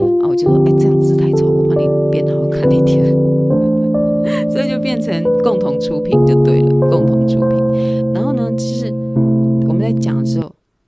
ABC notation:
X:1
M:4/4
L:1/16
Q:"Swing 16ths" 1/4=69
K:C
V:1 name="Tine electric piano"
F2 G4 A2 d4 B4 | c2 d6 B4 _A3 c- | c2 c12 z2 |]
V:2 name="Tine electric piano"
z2 [D,F,C]2 z8 [D,F,C]2 z2 | [E,A,D]6 z6 [_D,_B,F]2 z2 | [C,A,E]6 z4 [C,A,E]2 z4 |]